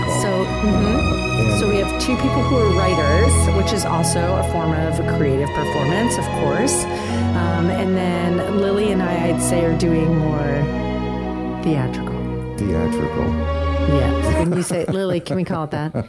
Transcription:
Already playing: B1 B2 B5
0.06 F#3 D#4 F#4 D#5
0.47 B1 B2 D#6
0.89 F#3 D#4 F#4 D#5
1.29 B1 B2
1.70 F#3 D#4 F#4 D#5
2.10 E1 E2 E3 C#4 G#4 E5 C#6
2.52 E3 C#4 G#4 E5
2.94 E1 E2
3.34 E3 C#4 G#4 E5
3.75 E1 E2 G#5
4.16 E3 C#4 G#4 E5
4.57 E1 E2
4.98 E3 C#4 G#4 E5
5.40 F1 F2 G#3 F4 B4 D5 A#5
6.22 G#3 F4 B4 D5 G#5
7.06 F#1 F#2 A#3 E4 F#4 C#5 F#5
7.93 A#3 E4 F#4 C#5
8.85 B1 B2 B3 D#4 F#4 B4 E5
9.81 B3 D#4 B4 D#5
10.29 A#4
10.76 G#4
11.22 F#4
11.67 G#4
12.13 A#4
12.55 D#2 A#3 G4 A#4 C#5
13.41 C#4 C#5
14.22 D#4 D#5

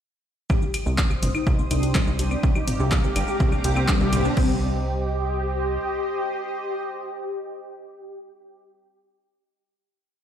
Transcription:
0.50 C2 C3 G3 C4 G4 C5 C6 D#6, kick, mid tom, riser, claves, shaker
0.62 D#4, shaker
0.74 G4, open hi-hat, claves, shaker
0.86 C2 C4, shaker
0.98 D#4, kick, clap, shaker
1.10 G4, claves, shaker
1.22 G1 C4, mid tom, open hi-hat, shaker
1.35 D#4, claves, shaker
1.47 C2 G4, kick, shaker
1.59 C4, shaker
1.71 C2 D4 D#4, open hi-hat, claves, shaker
1.83 G4, open hi-hat, shaker
1.95 C3 G3 C4, kick, clap, mid tom, claves, shaker
2.07 C2 D#4, shaker
2.19 D4 G4, open hi-hat, shaker
2.31 C4, claves, shaker
2.43 C2 G2 D3 G3 D4 F5 A#5 D6, kick, shaker
2.55 D#4 G4, claves, shaker
2.67 C4, mid tom, open hi-hat, shaker
2.80 C2 D4 G4, shaker
2.92 G4, kick, clap, claves, shaker
3.04 C4 G4, shaker
3.16 G1 D4, open hi-hat, claves, shaker
3.28 G4, shaker
3.40 C2 C4, kick, mid tom, shaker
3.52 D4, claves, shaker
3.64 C2 G4, open hi-hat, shaker
3.76 C4, claves, shaker
3.88 G2 D3 G3 D4, kick, clap, shaker
4.01 C2 G4, shaker
4.13 C4, mid tom, open hi-hat, claves, shaker
4.25 D4, shaker
4.37 C2 C3 G3 C4 G4 C5 D#5, kick, crash

